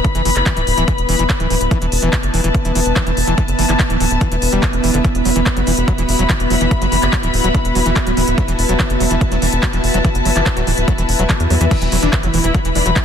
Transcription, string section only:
Already playing: E4 B4 E5 B5
1.87 A5
5.20 B5
8.53 A5
11.87 B5

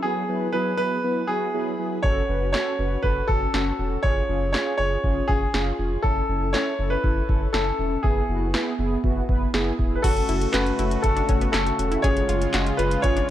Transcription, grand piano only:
0.02 G#4
0.53 B4
0.77 B4
1.27 G#4
2.03 C#5
2.53 C#5
3.03 B4
3.28 A4
4.03 C#5
4.53 C#5
4.78 C#5
5.28 G#4
6.03 A4
6.53 C#5
6.90 B4
7.53 A4
8.03 G#4
9.95 B4
10.02 A4
10.52 B4
11.02 A4
11.52 A4
12.02 C#5
12.77 B4
13.02 C#5

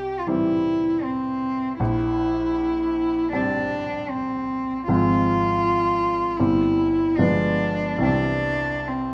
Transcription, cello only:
Already playing: G4
0.19 F4
0.27 E4
1.04 C4
1.80 E4
3.32 D4
4.10 C4
4.88 F4
6.37 E4
7.17 D4
8.02 D4
8.88 C4

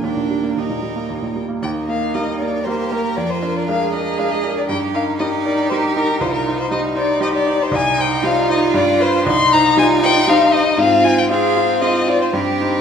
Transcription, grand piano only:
0.03 D#2
0.16 A#2
0.30 G3
0.43 A#3
0.56 D#2
0.70 A#2
0.83 G3
0.96 A#3
1.09 D#2
1.22 A#2
1.36 G3
1.49 A#3
1.62 D#2
1.88 A#3 A#4
2.15 G3 A#3 A#4
2.41 A#3 A#4
2.67 G3 A#3 A#4
2.92 A#3 A#4
3.17 F2
3.42 D4 A#4
3.68 G#3 D4 A#4
3.93 D4 A#4
4.18 G#3 D4 A#4
4.44 D4 A#4
4.69 G2
4.94 D#4 A#4
5.20 G3 D#4 A#4
5.45 D#4 A#4
5.71 G3 D#4 A#4
5.96 D#4 A#4
6.21 C2
6.46 D#4 C5
6.71 G3 D#4 C5
6.95 D#4 C5
7.21 G3 D#4 C5
7.46 D#4 C5
7.71 C2
7.98 D#4 C5
8.23 G3 D#4 C5
8.49 D#4 C5
8.74 G2
9.00 F4 B4
9.26 C2
9.52 D#4 C5
9.77 G3 D#4 C5
10.02 D#4 C5
10.27 G3 D#4 C5
10.53 D#4 C5
10.77 G#2
11.04 F4 C5
11.30 C4 F4 C5
11.56 F4 C5
11.81 C4 F4 C5
12.08 F4 C5
12.33 G2
12.60 D#4 C5

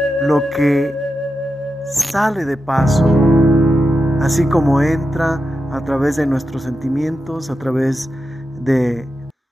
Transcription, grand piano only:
Already playing: C#2 G#3 C#4 E4
2.78 C#2
2.86 G#2
2.96 E3
3.04 G#3
3.13 C#4
3.22 E4

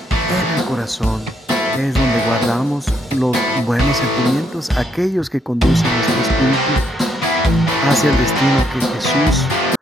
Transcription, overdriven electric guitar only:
0.11 A2 E3 A3
1.27 muted overdriven electric guitar stroke
1.49 A3 E4 A4
1.73 muted overdriven electric guitar stroke
1.96 A2 E3 A3
3.12 muted overdriven electric guitar stroke
3.34 A3 E4 A4
3.57 muted overdriven electric guitar stroke
3.79 A2 E3 A3
5.62 A2 E3
5.84 A2 E3 A3
6.53 C3 G3 C4
7.22 E3 B3 E4
7.44 A2 E3
7.67 A2 E3 A3
8.36 C3 G3 C4
9.05 E3 B3 E4
9.28 F2 C3
9.50 F2 C3 F3

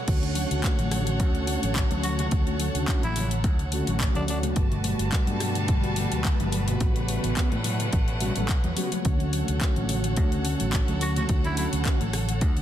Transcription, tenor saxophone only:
2.04 F#4
2.19 F#4
3.04 E4
4.16 D4
4.29 D4
11.02 F#4
11.18 F#4
11.45 E4
11.58 E4

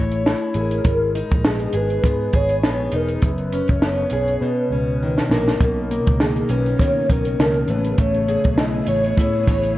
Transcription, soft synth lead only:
Already playing: C#5
0.57 A#4
1.46 G#4
1.76 B4
2.35 C#5
2.96 A#4
3.25 B4
3.71 C#5
3.83 C#5
4.41 B4
5.33 A#4
6.20 G#4
6.50 B4
6.80 C#5
7.10 A#4
7.70 B4
8.00 C#5
8.59 D#5
8.88 C#5
9.18 C#5

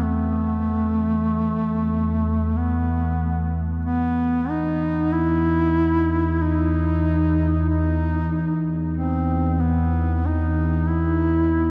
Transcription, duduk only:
0.02 A3
2.57 B3
3.85 B3
4.49 D#4
5.13 E4
6.42 D#4
7.69 D#4
8.97 C4
9.61 B3
10.26 D#4
10.89 E4

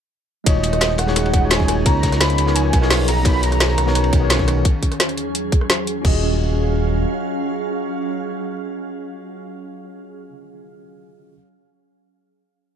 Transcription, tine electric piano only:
0.44 G#3 D#4 F4 F#4
0.48 C#5
1.07 G#3 D#4 F#4 G#4 C#5
1.41 G#3 D#4 F4 F#4
1.45 C#5
1.84 B3 D#4 F4 A#4
1.88 C#5
2.46 B3 D#4 F4 A#4 C#5
2.81 B3 D#4 F4 A#4 C#5
3.23 B3 D#4 F#4 A#4
3.27 C#5
3.86 B3 D#4 F#4 A#4 C#5
4.20 B3 D#4 F#4 A#4
4.24 C#5
6.02 C#4 F4 F#4
6.06 G#4 D#5

